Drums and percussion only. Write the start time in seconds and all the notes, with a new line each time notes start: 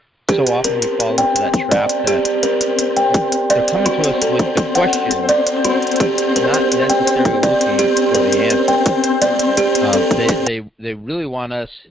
0.29 kick, closed hi-hat
0.47 closed hi-hat
0.64 closed hi-hat
0.82 closed hi-hat
1.00 closed hi-hat
1.18 closed hi-hat
1.36 closed hi-hat
1.54 kick, closed hi-hat
1.71 kick, closed hi-hat
1.89 closed hi-hat
2.07 closed hi-hat
2.25 closed hi-hat
2.43 closed hi-hat
2.61 closed hi-hat
2.79 closed hi-hat
2.97 closed hi-hat
3.14 kick, closed hi-hat
3.32 closed hi-hat
3.50 closed hi-hat
3.68 closed hi-hat
3.86 closed hi-hat
4.04 closed hi-hat
4.22 closed hi-hat
4.39 kick, closed hi-hat
4.57 kick, closed hi-hat
4.75 closed hi-hat
4.93 closed hi-hat
5.11 closed hi-hat
5.29 closed hi-hat
5.47 closed hi-hat
5.65 closed hi-hat
5.82 closed hi-hat
5.87 closed hi-hat
5.91 closed hi-hat
5.96 closed hi-hat
6.00 kick, closed hi-hat
6.18 closed hi-hat
6.36 closed hi-hat
6.54 closed hi-hat
6.72 closed hi-hat
6.90 closed hi-hat
7.07 closed hi-hat
7.25 kick, closed hi-hat
7.43 kick, closed hi-hat
7.61 closed hi-hat
7.79 closed hi-hat
7.97 closed hi-hat
8.15 closed hi-hat
8.32 closed hi-hat
8.50 closed hi-hat
8.68 closed hi-hat
8.86 kick, closed hi-hat
9.04 closed hi-hat
9.22 closed hi-hat
9.39 closed hi-hat
9.57 closed hi-hat
9.75 closed hi-hat
9.93 closed hi-hat
10.11 kick, closed hi-hat
10.29 kick, closed hi-hat